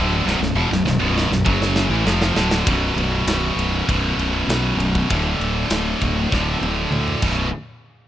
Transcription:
0.00 0.24 D1 loud
0.00 0.25 D2 medium
0.00 0.25 A2 medium
0.00 0.25 D3 medium
0.25 0.39 B0 medium
0.25 0.39 B1 medium
0.25 0.40 F#2 loud
0.25 snare medium
0.40 0.54 B0 medium
0.40 0.55 B1 medium
0.40 0.55 F#2 medium
0.40 snare medium
0.55 0.70 E1 loud
0.55 0.70 E2 medium
0.55 0.70 B2 loud
0.71 0.85 B0 medium
0.71 0.84 B1 medium
0.71 0.85 F#2 medium
0.71 snare medium
0.85 1.00 B0 medium
0.85 0.98 B1 medium
0.85 0.99 F#2 medium
0.85 snare medium
1.00 1.29 B0 loud
1.00 1.29 B1 medium
1.00 1.30 F#2 medium
1.00 1.30 B2 loud
1.18 snare medium
1.30 1.44 B0 medium
1.30 1.44 B1 medium
1.30 1.43 F#2 medium
1.30 snare medium
1.45 1.88 F#1 loud
1.45 1.90 F#2 medium
1.45 1.90 C#3 medium
1.45 1.90 F#3 loud
1.45 kick loud
1.62 snare medium
1.76 snare loud
1.90 2.04 A1 loud
1.90 2.05 A2 loud
1.90 2.05 E3 loud
2.05 2.34 F1 medium
2.05 2.35 F2 loud
2.05 2.35 C3 loud
2.05 2.36 F3 loud
2.05 snare loud
2.22 snare loud
2.35 2.64 D1 medium
2.35 2.65 D2 medium
2.35 2.65 A2 medium
2.35 2.66 D3 medium
2.35 snare loud
2.51 snare loud
2.65 2.91 B0 loud
2.65 3.85 B1 medium
2.65 3.86 F#2 medium
2.65 3.86 B2 loud
2.65 kick loud
2.65 ride loud
2.96 3.21 B0 medium
2.96 ride medium
3.25 3.50 B0 medium
3.25 snare loud
3.25 ride medium
3.56 3.81 B0 medium
3.56 ride medium
3.87 4.13 B0 medium
3.87 5.07 B1 medium
3.87 5.07 F#2 medium
3.87 5.08 B2 medium
3.87 kick loud
3.87 ride medium
4.17 4.42 B0 medium
4.17 ride medium
4.48 4.72 B1 medium
4.48 snare loud
4.48 ride medium
4.77 5.02 B0 medium
4.77 ride medium
4.95 kick medium
5.09 5.34 D1 medium
5.09 6.29 D2 medium
5.09 6.29 A2 loud
5.09 6.29 D3 medium
5.09 kick loud
5.09 ride medium
5.39 5.64 D1 medium
5.39 ride medium
5.70 5.94 D1 medium
5.70 snare loud
5.70 ride medium
6.01 6.25 D1 medium
6.01 kick medium
6.01 ride medium
6.30 6.56 D1 medium
6.30 7.21 D2 medium
6.30 7.22 A2 medium
6.30 7.22 D3 medium
6.30 kick loud
6.30 snare medium
6.61 6.85 D1 medium
6.61 high tom medium
6.91 7.15 D2 medium
6.91 mid tom medium
7.08 mid tom medium
7.22 7.50 B0 medium
7.22 7.46 B1 medium
7.22 7.46 F#2 medium
7.22 7.46 B2 medium
7.22 kick loud
7.22 crash medium

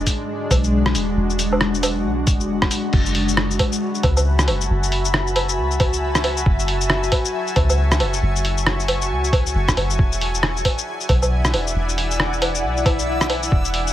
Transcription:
0.00 2.90 G#3 medium
0.00 2.90 D4 medium
0.00 2.90 F#4 medium
0.07 kick medium
0.07 open hi-hat medium
0.07 shaker medium
0.51 0.96 B1 medium
0.51 kick loud
0.51 open hi-hat medium
0.51 low woodblock medium
0.51 shaker medium
0.64 shaker soft
0.86 cross-stick loud
0.95 1.15 E1 loud
0.95 open hi-hat medium
0.95 shaker medium
1.17 2.06 E1 loud
1.30 shaker soft
1.39 open hi-hat medium
1.39 shaker medium
1.53 low woodblock medium
1.61 cross-stick loud
1.74 shaker soft
1.83 open hi-hat medium
1.83 low woodblock medium
1.83 shaker medium
2.05 2.29 B1 medium
2.27 2.42 F#1 medium
2.27 kick loud
2.27 open hi-hat medium
2.27 shaker medium
2.40 2.70 E1 loud
2.40 shaker soft
2.62 kick medium
2.62 cross-stick loud
2.71 open hi-hat medium
2.71 shaker medium
2.93 3.58 F#1 loud
2.93 9.95 F#4 medium
2.93 9.95 E5 medium
2.93 13.92 G#5 medium
2.93 9.95 A5 medium
2.93 6.43 B5 medium
2.93 kick loud
2.93 crash loud
3.06 shaker soft
3.15 open hi-hat medium
3.29 shaker medium
3.37 cross-stick loud
3.51 shaker soft
3.59 kick medium
3.59 open hi-hat medium
3.59 low woodblock medium
3.72 shaker medium
3.95 shaker soft
4.03 4.50 C#2 medium
4.03 kick loud
4.03 open hi-hat medium
4.03 low woodblock medium
4.17 low woodblock medium
4.17 shaker medium
4.39 cross-stick loud
4.39 shaker soft
4.48 4.69 F#1 loud
4.48 open hi-hat medium
4.48 low woodblock medium
4.61 shaker medium
4.70 5.60 F#1 loud
4.83 shaker soft
4.92 open hi-hat medium
5.05 shaker medium
5.14 cross-stick loud
5.27 shaker soft
5.36 open hi-hat medium
5.36 low woodblock medium
5.49 shaker medium
5.58 6.45 C#2 medium
5.71 shaker soft
5.80 kick loud
5.80 open hi-hat medium
5.80 low woodblock medium
5.93 shaker medium
6.15 cross-stick loud
6.15 shaker soft
6.24 open hi-hat medium
6.24 low woodblock medium
6.37 shaker medium
6.46 7.11 F#1 loud
6.46 9.96 C#6 medium
6.46 kick loud
6.59 shaker soft
6.68 open hi-hat medium
6.81 shaker medium
6.90 cross-stick loud
7.03 shaker soft
7.12 kick medium
7.12 open hi-hat medium
7.12 low woodblock medium
7.25 shaker medium
7.47 shaker soft
7.56 8.02 C#2 medium
7.56 kick loud
7.56 open hi-hat medium
7.56 low woodblock medium
7.70 low woodblock medium
7.70 shaker medium
7.92 cross-stick loud
7.92 shaker soft
8.00 8.21 F#1 medium
8.00 open hi-hat medium
8.00 low woodblock medium
8.13 shaker medium
8.22 9.12 F#1 loud
8.36 shaker soft
8.45 open hi-hat medium
8.58 shaker medium
8.67 cross-stick loud
8.80 shaker soft
8.88 open hi-hat medium
8.88 low woodblock medium
9.02 shaker medium
9.11 9.54 C#2 medium
9.24 shaker soft
9.33 kick loud
9.33 open hi-hat medium
9.33 low woodblock medium
9.46 shaker medium
9.55 9.76 F#1 medium
9.68 kick medium
9.68 cross-stick loud
9.68 shaker soft
9.77 9.98 F#1 medium
9.77 open hi-hat medium
9.77 low woodblock medium
9.90 shaker medium
9.99 10.64 E1 loud
9.99 13.92 E4 medium
9.99 13.92 D5 medium
9.99 13.92 E5 medium
9.99 13.92 F#5 medium
9.99 kick loud
10.12 shaker soft
10.21 open hi-hat medium
10.35 shaker medium
10.43 cross-stick loud
10.57 shaker soft
10.65 kick medium
10.65 open hi-hat medium
10.65 low woodblock medium
10.78 shaker medium
11.00 shaker soft
11.09 11.55 B1 medium
11.09 kick loud
11.09 open hi-hat medium
11.09 low woodblock medium
11.22 low woodblock soft
11.22 shaker medium
11.45 cross-stick loud
11.45 shaker soft
11.54 11.74 E1 loud
11.54 open hi-hat medium
11.54 low woodblock medium
11.67 shaker medium
11.75 12.65 E1 loud
11.89 shaker soft
11.98 open hi-hat medium
12.11 shaker medium
12.20 cross-stick loud
12.33 shaker soft
12.42 open hi-hat medium
12.42 low woodblock medium
12.55 shaker medium
12.63 13.51 B1 medium
12.77 shaker soft
12.86 kick loud
12.86 open hi-hat medium
12.86 low woodblock medium
12.99 shaker medium
13.21 cross-stick loud
13.21 shaker soft
13.30 open hi-hat medium
13.30 low woodblock medium
13.43 shaker medium
13.52 13.92 E1 loud
13.52 kick loud
13.65 shaker soft
13.74 open hi-hat medium
13.87 shaker medium

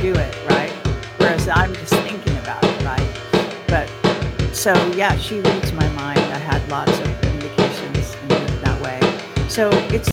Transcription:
0.15 kick loud
0.15 ride medium
0.32 ride medium
0.50 snare loud
0.50 ride loud
0.68 snare soft
0.68 ride medium
0.85 kick loud
0.85 ride medium
1.03 ride medium
1.20 snare loud
1.20 ride medium
1.38 kick medium
1.38 ride medium
1.56 kick loud
1.56 ride medium
1.74 ride medium
1.92 snare loud
1.92 ride medium
2.09 ride medium
2.27 kick loud
2.27 ride medium
2.45 ride medium
2.62 snare loud
2.62 ride medium
2.80 kick medium
2.80 ride medium
2.98 kick loud
2.98 ride loud
3.15 ride medium
3.33 snare loud
3.33 ride medium
3.51 ride medium
3.69 kick loud
3.69 ride medium
3.87 ride medium
4.04 snare loud
4.04 ride medium
4.22 kick medium
4.22 ride medium
4.39 kick loud
4.39 ride medium
4.57 ride medium
4.75 snare loud
4.75 ride medium
4.93 ride medium
5.10 kick loud
5.10 ride medium
5.28 ride medium
5.45 snare loud
5.45 ride medium
5.63 kick medium
5.63 ride medium
5.81 kick loud
5.81 ride medium
5.99 ride medium
6.16 snare loud
6.16 ride loud
6.34 ride medium
6.52 kick loud
6.52 ride medium
6.70 ride medium
6.87 snare loud
6.87 ride medium
7.05 kick medium
7.05 ride medium
7.23 kick loud
7.23 ride medium
7.41 ride medium
7.58 snare loud
7.58 ride loud
7.77 snare soft
7.77 ride medium
7.94 kick loud
7.94 ride medium
8.13 ride medium
8.30 snare loud
8.30 ride medium
8.48 kick medium
8.48 ride medium
8.65 kick loud
8.65 ride medium
8.84 ride medium
9.01 snare loud
9.01 ride loud
9.19 ride medium
9.36 kick loud
9.36 ride medium
9.54 ride medium
9.71 snare loud
9.71 ride medium
9.89 kick medium
9.89 ride medium
10.07 kick loud
10.07 ride medium

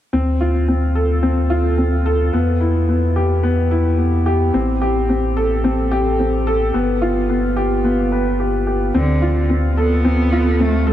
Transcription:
0.13 2.31 D2 medium
0.13 0.40 C4 medium
0.41 0.67 F4 medium
0.68 0.84 C4 medium
0.95 1.11 A4 medium
1.23 1.49 C4 medium
1.50 1.77 F4 medium
1.78 2.05 C4 medium
2.06 2.32 A4 medium
2.33 4.51 E2 medium
2.33 2.60 B3 medium
2.61 2.87 E4 medium
2.89 3.04 B3 medium
3.16 3.32 G4 medium
3.43 3.70 B3 medium
3.71 3.97 E4 medium
3.99 4.25 B3 medium
4.26 4.52 G4 medium
4.54 6.72 A1 medium
4.54 4.80 C4 medium
4.82 5.08 G4 medium
5.09 5.25 C4 medium
5.37 5.52 A4 medium
5.64 5.90 C4 medium
5.91 6.18 G4 medium
6.19 6.45 C4 medium
6.47 6.73 A4 medium
6.74 8.92 G1 medium
6.74 7.00 B3 medium
7.02 7.28 F4 medium
7.30 7.45 B3 medium
7.57 7.72 G4 medium
7.84 8.11 B3 medium
8.12 8.38 B4 medium
8.40 8.55 G4 medium
8.67 8.93 G4 medium
8.95 10.92 D2 medium
8.95 9.46 D3 medium
8.95 9.21 C4 medium
9.22 9.48 F4 medium
9.50 9.65 C4 medium
9.77 10.63 B3 medium
9.77 9.93 A4 medium
10.05 10.31 C4 medium
10.32 10.58 F4 medium
10.60 10.90 A3 medium
10.60 10.86 C4 medium
10.87 10.92 G3 medium
10.87 10.92 A4 medium

